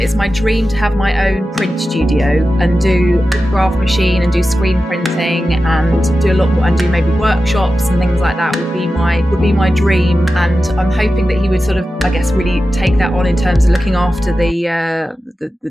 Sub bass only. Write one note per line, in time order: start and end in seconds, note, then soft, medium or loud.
0.00 0.22 A1 medium
0.26 1.34 G#1 medium
2.00 3.70 B1 loud
3.74 4.82 B1 medium
5.48 5.93 B1 medium
5.91 7.18 C#2 loud
7.22 8.30 B1 medium
8.96 9.35 C#2 medium
9.39 10.65 D2 loud
10.69 11.78 B1 medium
12.00 12.40 A#1 loud
12.43 12.83 G1 medium
12.87 14.13 A1 medium
14.17 14.52 G#1 medium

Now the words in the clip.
It's my dream to have my own print studio and do the graph machine and do screen printing and do a lot more and do maybe workshops and things like that. Would be my would be my dream, and I'm hoping that he would sort of I guess really take that on in terms of looking after the uh, the, the,